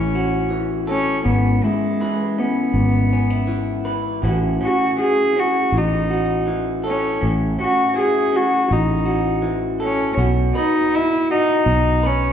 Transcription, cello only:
0.00 0.52 C#4 medium
0.90 1.24 C#4 medium
1.27 1.65 B3 medium
1.64 2.41 G#3 medium
2.39 3.87 B3 medium
4.64 4.98 F#4 medium
5.01 5.41 G#4 medium
5.39 5.79 F#4 medium
5.77 6.50 D#4 medium
6.87 7.21 C#4 medium
7.62 7.96 F#4 medium
7.99 8.38 G#4 medium
8.36 8.74 F#4 medium
8.72 9.45 D#4 medium
9.83 10.17 C#4 medium
10.56 10.96 D#4 medium
10.95 11.31 E4 medium
11.31 12.07 D#4 medium
12.06 12.32 C#4 medium

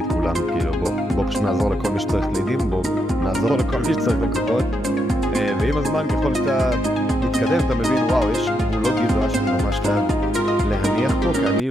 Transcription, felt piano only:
0.10 0.24 D#4 medium
0.35 0.63 F4 medium
0.85 0.99 D#4 medium
1.10 1.24 C4 medium
1.35 1.63 C4 medium
1.85 1.99 D#4 medium
2.09 2.23 D#4 medium
2.34 2.63 F4 medium
2.84 2.99 D#4 medium
3.10 3.24 C4 medium
3.34 3.63 C#4 medium
3.84 3.98 D#4 medium
4.10 4.24 C#4 medium
4.35 4.63 D#4 medium
4.84 4.99 C#4 medium
5.10 5.24 C4 medium
5.35 5.63 C4 medium
5.85 5.99 D#4 medium
6.10 6.24 D#4 medium
6.35 6.63 F4 medium
6.85 6.99 D#4 medium
7.10 7.24 C4 medium
7.34 7.63 C4 medium
7.84 7.99 D#4 medium
8.10 8.24 D#4 loud
8.35 8.63 F4 medium
8.84 8.98 D#4 medium
9.10 9.24 C4 medium
9.34 9.63 C4 medium
9.84 9.99 D#4 medium
10.09 10.23 D#4 loud
10.34 10.63 F4 medium
10.84 10.98 D#4 medium
11.09 11.23 C4 medium
11.34 11.60 C#4 medium

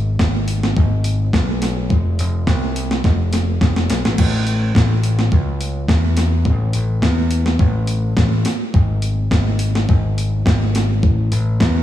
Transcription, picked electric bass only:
0.00 0.15 G#1 loud
0.20 0.72 G#1 loud
0.77 1.29 G#1 loud
1.34 1.92 B1 loud
1.90 2.16 F1 medium
2.19 2.45 F1 loud
2.47 3.00 C2 loud
3.04 3.57 F1 loud
3.61 3.87 F1 loud
3.90 4.03 B1 medium
4.04 4.17 A1 medium
4.19 4.71 A1 medium
4.75 5.28 A1 medium
5.32 5.85 C#2 medium
5.88 6.47 E2 loud
6.46 6.72 A1 loud
6.74 7.01 A1 medium
7.02 7.56 E2 loud
7.60 8.13 A1 loud
8.17 8.43 A1 loud
8.74 9.27 G#1 medium
9.31 9.85 G#1 loud
9.89 10.42 G#1 medium
10.46 11.03 G#1 loud
11.03 11.29 A1 loud
11.32 11.58 A1 loud
11.60 11.82 E2 loud

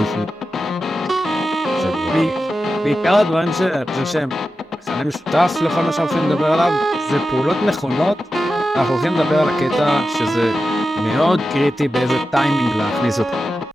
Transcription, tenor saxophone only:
0.00 0.24 G#3 medium
1.09 1.27 F#4 loud
1.25 1.67 D#4 loud
1.65 1.96 C4 loud
1.94 2.11 D#4 medium
2.10 2.24 D4 medium
2.22 2.52 C4 loud
2.50 3.34 G#3 medium
5.56 5.71 D#4 medium
5.70 6.12 D4 medium
6.11 6.40 C4 medium
6.38 6.55 D#4 medium
6.54 6.68 F#4 loud
6.66 6.95 G#4 loud
6.93 7.77 D#4 loud
8.35 8.52 F4 loud
8.50 8.79 G#4 loud
8.77 9.06 F4 loud
9.04 9.32 D#4 medium
9.30 9.72 F4 medium
9.72 9.79 B3 medium
9.87 10.13 D#4 loud
10.14 10.29 D#4 loud
10.28 10.57 E4 medium
10.56 11.39 D#4 loud
11.95 12.02 B3 medium
12.09 12.22 D#4 loud
12.36 12.92 D#4 loud
12.91 13.48 C#4 medium

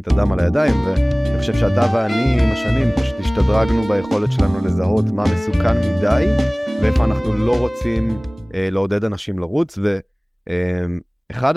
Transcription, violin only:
0.69 0.95 A#4 medium
0.96 1.49 D5 medium
1.52 1.82 D5 medium
1.80 2.08 G5 medium
2.08 2.35 F5 medium
2.36 2.82 E5 medium
2.81 3.22 D5 medium
3.23 4.34 A#4 medium
5.24 5.51 A4 medium
5.52 6.06 D5 medium
6.09 6.84 D5 loud
6.82 8.66 C5 medium

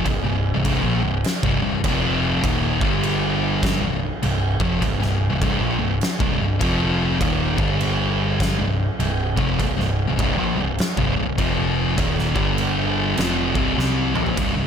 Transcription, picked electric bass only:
0.05 0.23 C1 medium
0.24 0.52 C1 medium
0.54 0.64 C1 medium
0.65 0.82 C1 loud
0.84 1.01 A#1 medium
1.03 1.23 C1 medium
1.43 1.61 C1 medium
1.62 1.83 C1 medium
1.84 2.39 F1 loud
2.43 2.78 D#1 loud
2.82 3.78 G1 loud
3.81 4.09 C1 medium
4.23 4.58 C1 medium
4.60 4.80 F1 loud
4.82 5.00 C1 medium
5.00 5.28 C1 medium
5.30 5.41 C1 medium
5.42 5.59 C1 loud
5.61 5.78 A#1 medium
5.79 6.00 C1 medium
6.20 6.37 C1 medium
6.39 6.59 C1 medium
6.61 7.17 F1 loud
7.21 7.56 D#1 loud
7.59 8.55 G1 loud
8.59 8.86 C1 medium
8.99 9.34 C1 medium
9.37 9.58 F1 loud
9.60 9.77 C1 medium
9.78 10.06 C1 medium
10.08 10.18 C1 medium
10.19 10.36 C1 loud
10.38 10.55 A#1 medium
10.57 10.77 C1 medium
10.97 11.15 C1 medium
11.17 11.37 C1 medium
11.38 11.94 F1 loud
11.98 12.33 D#1 loud
12.35 13.13 G1 loud
13.18 13.53 F1 loud
13.55 13.76 C1 medium
13.78 14.13 C2 loud
14.15 14.35 A#1 loud
14.37 14.55 C1 medium
14.57 14.67 C1 medium

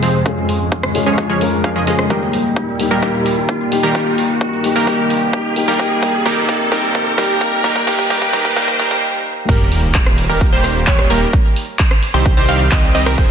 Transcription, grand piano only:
0.00 0.24 G#3 medium
0.00 0.27 C4 medium
0.00 0.26 F4 medium
0.00 0.27 G#4 medium
0.24 0.92 G#3 medium
0.24 0.92 C#4 medium
0.24 0.92 F4 medium
0.24 0.93 G#4 medium
0.94 1.38 G#3 medium
0.94 1.39 C#4 medium
0.94 1.39 F4 medium
0.94 1.39 G#4 medium
1.40 1.84 G#3 medium
1.40 1.84 C#4 medium
1.40 1.84 F4 medium
1.40 1.85 A#4 loud
1.87 2.07 G#3 medium
1.87 2.07 C#4 medium
1.87 2.08 F4 medium
1.87 2.08 G#4 medium
2.09 2.76 G3 medium
2.09 2.77 A#3 medium
2.09 2.77 D#4 medium
2.09 2.77 G4 medium
2.78 3.00 G3 medium
2.78 3.00 A#3 medium
2.78 3.01 D#4 medium
2.78 3.01 G4 medium
3.01 3.68 G3 medium
3.01 3.69 A#3 medium
3.01 3.69 D#4 medium
3.01 3.70 G4 medium
3.71 3.92 G3 medium
3.71 3.93 A#3 medium
3.71 3.93 D#4 medium
3.71 3.94 G4 loud
3.94 4.61 G3 medium
3.94 4.61 A#3 medium
3.94 4.62 D#4 medium
3.94 4.62 G4 medium
4.63 4.84 G3 medium
4.63 4.85 A#3 medium
4.63 4.86 D#4 medium
4.63 4.86 G4 loud
4.86 5.53 G3 medium
4.86 5.53 A#3 medium
4.86 5.54 D#4 medium
4.86 5.54 G4 medium
5.55 5.77 G3 medium
5.55 5.77 A#3 medium
5.55 5.78 D#4 medium
5.55 5.78 G4 loud
5.78 6.23 G3 medium
5.78 6.24 A#3 medium
5.78 6.24 D#4 medium
5.78 6.24 G4 medium
6.24 6.69 G3 medium
6.24 6.70 A#3 medium
6.24 6.70 D#4 medium
6.24 6.71 G4 medium
6.71 7.15 G3 medium
6.71 7.16 A#3 medium
6.71 7.16 D#4 medium
6.71 7.17 G4 medium
7.17 7.61 G3 medium
7.17 7.62 A#3 medium
7.17 7.62 D#4 medium
7.17 7.63 G4 medium
7.63 7.84 G3 medium
7.63 7.85 A#3 medium
7.63 7.86 D#4 medium
7.63 7.86 G4 loud
7.86 8.08 G3 medium
7.86 8.08 A#3 medium
7.86 8.09 D#4 medium
7.86 8.09 G4 loud
8.09 8.31 G3 medium
8.09 8.31 A#3 medium
8.09 8.32 D#4 medium
8.09 8.32 G4 loud
8.32 8.54 G3 medium
8.32 8.54 A#3 medium
8.32 8.55 D#4 medium
8.32 8.55 G4 medium
8.55 8.77 G3 medium
8.55 8.77 A#3 medium
8.55 8.78 D#4 medium
8.55 8.78 G4 medium
8.78 9.00 G3 medium
8.78 9.00 A#3 medium
8.78 9.01 D#4 medium
8.78 9.01 G4 medium

